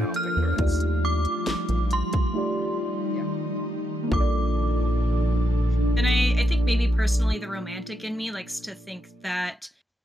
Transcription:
0.00 2.31 F3 medium
0.00 0.23 D4 medium
0.00 0.55 D4 medium
0.00 0.23 F4 medium
0.00 2.31 F4 medium
0.00 0.24 A4 medium
0.00 0.22 A#4 medium
0.00 0.24 F5 medium
0.00 0.19 G6 loud
0.14 1.06 F6 loud
0.14 closed hi-hat medium
0.37 0.54 E2 medium
0.56 1.27 D#2 loud
0.56 4.08 G3 medium
0.56 1.99 A3 medium
0.56 1.99 D#4 medium
0.56 2.00 F4 medium
0.56 2.00 G4 medium
0.56 kick loud
0.56 closed hi-hat medium
0.61 2.01 D5 medium
0.80 closed hi-hat medium
1.05 1.95 D6 loud
1.25 closed hi-hat medium
1.47 1.56 A#1 medium
1.47 snare loud
1.47 closed hi-hat medium
1.69 2.03 A#1 loud
1.69 closed hi-hat soft
1.91 3.64 C6 medium
1.91 closed hi-hat medium
2.13 kick loud
2.13 closed hi-hat medium
2.33 4.10 D#3 medium
2.33 3.75 A3 medium
2.33 3.76 D#4 medium
2.33 4.10 D#4 medium
2.33 3.76 F4 medium
2.33 3.77 G4 medium
2.37 3.77 D5 medium
4.03 7.24 A#3 medium
4.07 7.28 D4 medium
4.12 7.32 A#1 loud
4.12 7.32 A#2 medium
4.12 7.32 F3 medium
4.12 7.32 D4 medium
4.12 7.32 F4 medium
4.12 7.32 A4 medium
4.12 7.34 D6 medium
4.12 kick loud
4.16 7.36 A4 medium
4.20 7.41 D5 loud

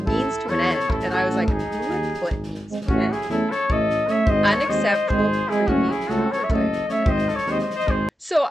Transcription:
0.06 0.19 A1 loud
0.06 0.48 E4 medium
0.06 0.51 A4 loud
0.06 kick medium
0.19 snare soft
0.47 0.72 E2 loud
0.47 0.68 A4 medium
0.47 0.72 C#5 medium
0.47 snare soft
0.69 0.91 A4 medium
0.69 snare soft
0.73 0.92 C#5 medium
0.80 snare soft
0.89 1.49 A1 medium
0.89 1.08 E4 medium
0.89 1.12 A4 medium
0.89 kick medium
1.00 snare soft
1.08 1.38 F#4 medium
1.08 snare soft
1.13 1.40 A4 medium
1.30 1.46 A3 medium
1.30 1.46 C#4 medium
1.30 snare soft
1.41 1.47 F#4 medium
1.41 1.52 A4 medium
1.46 1.60 G#1 loud
1.46 2.50 D#4 medium
1.46 kick loud
1.51 2.53 G#4 medium
1.58 snare soft
1.71 snare soft
1.81 snare soft
1.88 2.11 D#2 medium
1.88 snare soft
2.02 snare soft
2.14 snare soft
2.24 snare soft
2.31 2.62 G#1 medium
2.31 kick medium
2.43 snare soft
2.54 snare soft
2.70 2.78 G#3 medium
2.70 2.78 C4 soft
2.70 snare soft
2.81 snare soft
2.87 3.11 A1 loud
2.87 3.06 A3 medium
2.87 3.12 C#4 medium
2.87 3.05 C#4 medium
2.87 3.14 F#4 medium
2.87 kick medium
3.10 3.28 E4 medium
3.10 3.30 G#4 medium
3.10 snare soft
3.21 snare soft
3.29 3.41 E2 loud
3.29 3.46 A3 medium
3.29 3.46 C#4 medium
3.29 3.51 E4 medium
3.29 3.53 A4 medium
3.29 snare soft
3.50 3.68 A4 medium
3.50 3.73 C#5 medium
3.50 snare soft
3.68 4.01 A1 loud
3.68 3.86 A3 medium
3.68 3.86 C#4 medium
3.68 4.09 A4 medium
3.68 4.13 D#5 loud
3.68 kick medium
3.90 snare soft
4.07 4.25 A3 medium
4.07 4.26 C#4 medium
4.07 4.28 C#5 medium
4.07 snare soft
4.11 4.31 E5 loud
4.26 4.49 G#1 loud
4.26 4.45 G#3 medium
4.26 4.45 C4 medium
4.26 4.51 C5 medium
4.26 4.53 D#5 loud
4.26 kick loud
4.50 4.68 A4 medium
4.50 4.70 C#5 medium
4.50 snare soft
4.59 snare soft
4.66 4.81 D#2 medium
4.66 4.86 G#3 medium
4.66 4.85 C4 medium
4.66 5.10 C5 medium
4.66 5.10 D#5 loud
4.66 snare soft
4.93 snare soft
5.08 5.42 G#1 medium
5.08 5.26 G#3 medium
5.08 5.25 C4 medium
5.08 5.49 G#4 medium
5.08 5.51 C5 loud
5.08 kick medium
5.32 snare soft
5.48 5.66 G#3 medium
5.48 5.66 C4 medium
5.48 5.69 E4 medium
5.48 5.69 G#4 medium
5.48 snare soft
5.67 5.90 F#1 loud
5.67 5.85 A3 medium
5.67 5.90 C#4 medium
5.67 5.85 C#4 medium
5.67 5.93 F#4 loud
5.67 kick medium
5.89 6.09 E4 medium
5.89 6.12 G#4 medium
5.89 snare soft
6.00 snare soft
6.07 6.21 C#2 loud
6.07 6.25 A3 medium
6.07 6.26 C#4 medium
6.07 6.33 F#4 medium
6.07 6.33 A4 medium
6.07 snare soft
6.31 6.44 A4 medium
6.31 6.45 C#5 medium
6.31 snare soft
6.42 6.53 C#5 medium
6.42 6.54 E5 medium
6.50 6.81 F#1 medium
6.50 6.65 A3 medium
6.50 6.66 C#4 medium
6.50 6.89 A4 medium
6.50 6.90 D#5 loud
6.50 kick loud
6.72 snare soft
6.88 7.04 A3 medium
6.88 7.05 C#4 medium
6.88 7.08 C#5 medium
6.88 7.10 E5 medium
6.88 snare soft
7.05 7.28 G#1 loud
7.05 7.23 G#3 medium
7.05 7.22 C4 medium
7.05 7.30 C5 medium
7.05 7.37 D#5 medium
7.05 kick loud
7.18 snare soft
7.28 7.50 A4 medium
7.28 snare soft
7.35 7.53 C#5 medium
7.35 snare soft
7.46 7.59 D#2 medium
7.46 7.64 G#3 medium
7.46 7.64 C4 medium
7.46 7.60 C5 medium
7.46 snare soft
7.51 7.62 D#5 medium
7.59 7.74 C5 medium
7.59 7.76 D#5 medium
7.59 snare soft
7.70 snare soft
7.75 7.89 C5 medium
7.75 7.92 D#5 loud
7.80 snare soft
7.87 8.09 G#1 loud
7.87 8.03 G#3 medium
7.87 8.04 C4 medium
7.87 8.09 G#4 medium
7.87 8.09 C5 medium
7.87 kick medium

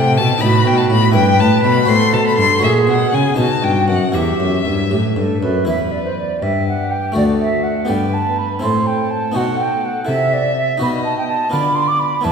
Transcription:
0.00 0.15 C3 medium
0.00 0.19 C3 medium
0.00 0.38 E4 soft
0.00 0.16 A4 medium
0.00 0.39 C5 medium
0.00 0.19 G5 loud
0.17 0.40 B2 medium
0.17 0.42 B2 medium
0.17 0.42 A5 medium
0.38 0.63 A2 medium
0.38 1.11 D#4 medium
0.38 1.12 B4 medium
0.38 0.68 B5 loud
0.43 0.66 A2 medium
0.43 1.15 F#4 medium
0.65 0.88 B2 medium
0.65 0.92 B2 medium
0.65 0.79 G5 loud
0.77 0.90 A5 medium
0.90 1.12 A2 medium
0.90 1.16 A2 medium
0.90 1.14 B5 loud
1.11 1.37 G2 medium
1.11 1.39 G2 medium
1.11 1.84 E4 medium
1.11 1.85 B4 medium
1.11 1.91 B4 medium
1.11 1.41 G5 medium
1.39 1.62 A2 medium
1.39 1.63 A2 medium
1.39 1.63 A5 medium
1.63 1.88 B2 medium
1.63 1.86 B2 medium
1.63 1.90 B5 medium
1.85 1.96 A2 medium
1.85 2.11 A2 medium
1.85 2.58 F#4 medium
1.85 2.63 A4 medium
1.85 2.59 C5 medium
1.85 2.15 C6 loud
2.13 2.35 B2 medium
2.13 2.21 B2 medium
2.13 2.26 A5 medium
2.27 2.37 B5 medium
2.38 2.60 G2 medium
2.38 2.46 G2 medium
2.38 2.62 C6 loud
2.59 2.85 A#2 medium
2.59 2.90 A#2 medium
2.59 3.33 F#4 medium
2.59 3.34 C#5 medium
2.63 3.37 G#4 medium
2.63 2.72 E5 medium
2.87 3.10 B2 medium
2.87 3.13 B2 medium
2.87 3.16 F#5 medium
3.13 3.35 C#3 medium
3.13 3.22 C#3 medium
3.13 3.38 G#5 medium
3.34 3.60 B2 medium
3.34 4.10 D#4 soft
3.34 4.16 F#4 medium
3.34 4.11 B4 soft
3.39 3.47 B2 medium
3.39 3.66 A5 medium
3.63 3.86 G2 soft
3.63 3.88 G2 medium
3.63 3.89 G5 medium
3.88 4.11 F#2 soft
3.88 3.97 F#2 medium
3.88 4.16 F#5 medium
4.12 4.39 E2 medium
4.12 4.38 E2 soft
4.12 5.63 E4 soft
4.12 4.59 G4 medium
4.12 5.64 B4 soft
4.12 5.43 E5 medium
4.40 4.63 F#2 soft
4.40 4.65 F#2 soft
4.65 4.89 G2 soft
4.65 4.91 G2 medium
4.90 5.14 A2 soft
4.90 5.16 A2 soft
4.90 4.96 G4 medium
5.16 5.40 G2 soft
5.16 5.25 G2 medium
5.16 5.42 A4 medium
5.41 5.66 F#2 medium
5.41 5.66 F#2 soft
5.41 5.67 B4 medium
5.65 6.38 E2 medium
5.65 6.39 E2 soft
5.65 7.11 E4 soft
5.65 7.12 B4 soft
5.65 6.39 B4 medium
5.65 5.93 E5 medium
5.92 6.04 D5 medium
6.05 6.17 C5 medium
6.18 6.44 D5 medium
6.42 7.12 G2 medium
6.42 7.12 G2 soft
6.42 7.18 G4 soft
6.42 6.67 E5 medium
6.68 6.92 F#5 medium
6.91 7.16 G5 medium
7.12 7.85 D2 medium
7.12 7.85 A3 soft
7.12 7.86 F#4 soft
7.12 7.87 D5 soft
7.16 7.86 D2 soft
7.16 7.89 A4 medium
7.16 7.23 D5 medium
7.40 7.65 E5 medium
7.64 7.91 F#5 medium
7.85 8.59 B3 soft
7.85 8.59 G4 soft
7.85 8.60 D5 soft
7.89 8.59 G2 medium
7.89 8.59 G2 soft
7.89 8.62 B4 medium
7.89 8.15 G5 medium
8.14 8.40 A5 medium
8.39 8.62 B5 medium
8.59 9.32 C4 soft
8.59 9.32 E4 soft
8.59 9.33 A4 soft
8.59 8.88 C6 medium
8.63 9.32 A2 medium
8.63 9.32 A2 soft
8.63 10.06 A4 medium
8.87 9.13 G5 medium
9.11 9.38 A5 medium
9.32 10.04 B3 soft
9.32 10.05 D#4 soft
9.32 10.06 F#4 soft
9.36 10.05 B2 medium
9.36 10.05 B2 soft
9.36 9.59 F#5 medium
9.60 9.87 G5 medium
9.85 10.08 F#5 medium
10.05 10.77 C3 medium
10.05 10.77 E4 soft
10.05 10.78 A4 soft
10.05 10.80 E5 medium
10.09 10.78 C3 soft
10.09 10.35 E5 medium
10.34 10.56 D5 medium
10.57 10.81 E5 medium
10.78 11.50 B2 medium
10.78 11.49 D#4 soft
10.78 11.50 F#4 soft
10.78 11.51 B4 soft
10.78 11.52 D#5 medium
10.82 11.50 B2 soft
10.82 10.88 B5 medium
11.05 11.17 A5 medium
11.18 11.28 G5 medium
11.28 11.51 A5 medium
11.50 12.21 D3 medium
11.50 12.20 B3 soft
11.50 12.22 F4 soft
11.50 12.23 B4 soft
11.50 11.77 B5 medium
11.54 12.22 D3 soft
11.54 12.24 D5 medium
11.76 11.90 C6 medium
11.88 12.01 D6 medium
11.99 12.26 B5 medium
12.21 12.32 B3 soft
12.21 12.32 E4 soft
12.21 12.32 B4 soft
12.21 12.32 A5 medium
12.25 12.32 E2 medium
12.25 12.32 B4 medium

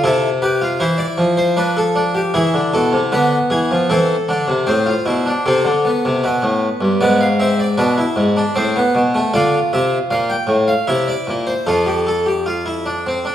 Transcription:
0.04 0.79 C3 medium
0.04 0.28 E4 medium
0.04 0.28 A4 medium
0.42 0.61 G4 medium
0.42 0.66 B4 medium
0.61 0.81 F4 medium
0.80 1.04 E3 medium
0.80 1.55 E4 medium
0.80 1.00 C5 medium
0.98 1.23 D5 medium
1.18 2.31 F3 medium
1.37 1.57 C5 loud
1.57 1.81 D4 medium
1.57 1.76 B4 loud
1.77 2.01 A4 medium
1.95 2.20 D4 medium
2.15 2.34 G4 medium
2.34 2.53 E3 medium
2.34 3.10 E4 medium
2.34 2.58 G#4 medium
2.54 2.73 D3 medium
2.73 2.93 B2 medium
2.73 2.98 A4 medium
2.93 3.12 C3 medium
3.12 3.37 D3 medium
3.12 3.88 B3 medium
3.12 3.37 B4 medium
3.50 3.70 E3 medium
3.50 3.75 G#4 medium
3.71 3.90 F3 medium
3.90 4.14 E3 medium
3.90 4.14 C4 medium
3.90 4.66 A4 medium
4.28 4.48 D3 medium
4.28 4.53 D4 medium
4.48 4.67 C3 medium
4.67 4.92 A2 medium
4.67 4.87 C4 medium
4.67 5.43 C5 medium
4.86 5.06 F4 soft
5.06 5.30 B2 medium
5.06 5.26 E4 medium
5.26 5.45 D4 medium
5.46 5.65 C3 medium
5.46 5.70 C4 medium
5.46 6.22 A4 medium
5.65 5.89 D3 medium
5.85 6.98 B3 medium
6.05 6.24 C3 medium
6.24 6.43 B2 medium
6.24 6.99 B4 medium
6.42 6.67 A2 medium
6.81 7.00 G2 medium
7.01 7.76 G#2 medium
7.01 7.25 B3 medium
7.01 7.20 D5 medium
7.21 7.40 F5 medium
7.40 7.64 C4 medium
7.40 7.59 E5 medium
7.59 7.78 D5 medium
7.77 8.02 B2 medium
7.77 7.97 D4 medium
7.77 8.53 B4 medium
7.98 8.22 E4 medium
8.16 8.41 G#2 medium
8.37 8.56 D4 medium
8.55 8.80 A2 medium
8.55 8.75 C4 medium
8.55 9.31 C5 medium
8.76 9.00 B3 medium
8.95 9.19 B2 medium
9.15 9.33 A3 medium
9.34 9.57 D3 medium
9.34 10.84 F4 medium
9.34 9.58 D5 medium
9.73 9.97 C3 medium
9.73 9.97 E5 medium
10.11 10.34 A#2 medium
10.11 10.29 F5 medium
10.30 10.53 G5 medium
10.47 10.72 A2 medium
10.68 10.87 F5 medium
10.87 11.12 C3 medium
10.87 11.64 E4 medium
10.87 11.07 E5 medium
11.08 11.32 D5 medium
11.27 11.52 A#2 medium
11.47 11.66 C5 medium
11.67 13.35 F2 medium
11.67 11.86 F4 medium
11.67 12.06 A4 medium
11.86 12.05 G4 medium
12.07 12.26 A4 medium
12.26 12.45 G4 medium
12.46 12.65 F4 medium
12.66 12.85 E4 medium
12.86 13.05 D4 medium
13.06 13.25 C4 medium
13.25 13.35 D4 medium

